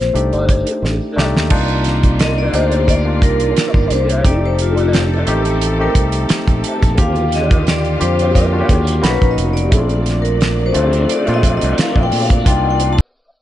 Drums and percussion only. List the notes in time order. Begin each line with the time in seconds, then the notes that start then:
0.01 snare
0.15 closed hi-hat
0.33 closed hi-hat
0.49 kick, closed hi-hat
0.67 closed hi-hat
0.85 snare
1.18 snare
1.37 snare
1.50 kick, crash
1.68 closed hi-hat
1.84 snare, closed hi-hat
2.03 kick, closed hi-hat
2.19 snare, closed hi-hat
2.54 closed hi-hat
2.72 closed hi-hat
2.88 kick, closed hi-hat
3.22 kick, closed hi-hat
3.40 closed hi-hat
3.56 snare, closed hi-hat
3.74 kick
3.90 closed hi-hat
4.09 closed hi-hat
4.25 kick, closed hi-hat
4.59 closed hi-hat
4.77 closed hi-hat
4.93 snare, closed hi-hat
5.27 closed hi-hat
5.45 closed hi-hat
5.61 closed hi-hat
5.95 kick, closed hi-hat
6.12 closed hi-hat
6.29 snare, closed hi-hat
6.48 kick, closed hi-hat
6.64 closed hi-hat
6.82 kick, closed hi-hat
6.98 kick, closed hi-hat
7.15 closed hi-hat
7.32 snare, closed hi-hat
7.51 kick, closed hi-hat
7.67 snare, closed hi-hat
7.85 closed hi-hat
8.01 closed hi-hat
8.19 closed hi-hat
8.35 kick, closed hi-hat
8.69 kick, closed hi-hat
8.87 closed hi-hat
9.04 snare, closed hi-hat
9.22 kick, closed hi-hat
9.38 closed hi-hat
9.57 closed hi-hat
9.72 kick, closed hi-hat
9.89 closed hi-hat
10.06 snare, closed hi-hat
10.25 closed hi-hat
10.41 snare, closed hi-hat
10.74 closed hi-hat
10.93 closed hi-hat
11.09 closed hi-hat
11.27 closed hi-hat
11.43 kick, closed hi-hat
11.61 closed hi-hat
11.78 snare, closed hi-hat
11.96 kick
12.12 open hi-hat
12.30 kick, closed hi-hat
12.46 kick, closed hi-hat
12.80 closed hi-hat